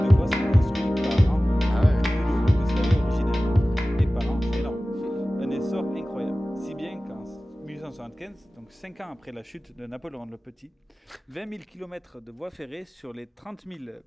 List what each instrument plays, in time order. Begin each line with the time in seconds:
Already playing: ambient pad G3 A#3 C4 D#4 A#4
0.10 808-style bass C2, kick
0.32 finger snap, closed hi-hat
0.54 808-style bass C2, kick
0.75 closed hi-hat
0.97 closed hi-hat
1.04 closed hi-hat
1.11 closed hi-hat
1.18 808-style bass A#1, ambient pad G#3 D4 F4, kick, closed hi-hat
1.61 closed hi-hat
1.83 808-style bass A#1, kick
2.04 finger snap, closed hi-hat
2.48 808-style bass A#1, kick, closed hi-hat
2.69 closed hi-hat
2.77 closed hi-hat
2.84 closed hi-hat
2.91 808-style bass A#1, kick, closed hi-hat
3.34 closed hi-hat
3.56 808-style bass A#1, kick
3.77 finger snap, closed hi-hat
3.99 808-style bass A#1, kick
4.21 closed hi-hat
4.42 closed hi-hat
4.53 closed hi-hat
4.63 ambient pad G3 C4 D#4
8.09 ambient pad G#3 A#3 D4 F4 A#4